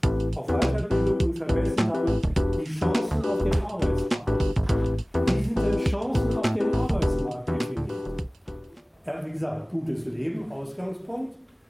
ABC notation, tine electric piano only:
X:1
M:4/4
L:1/16
Q:"Swing 16ths" 1/4=103
K:Am
V:1 name="Tine electric piano"
[CEGB]2 z [CEGB]2 z [CEGB]2 z2 [CEGB]2 z [CEGB]2 z | [D^FGB]2 z [DFGB]2 z [DFGB]2 z2 [DFGB]2 z [DFGB]2 z | [CEGB]2 z [CEGB]2 z [CEGB]2 z2 [CEGB]2 z [CEGB]2 z | [D^FGB]2 z [DFGB]2 z [DFGB]2 z2 [DFGB]2 d e2 g |]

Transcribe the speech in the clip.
auf Weiterbildung und verbessern damit die Chancen auf dem Arbeitsmarkt. Wie sind denn Chancen auf dem Arbeitsmarkt definiert? Ja, wie gesagt, gutes Leben, Ausgangspunkt.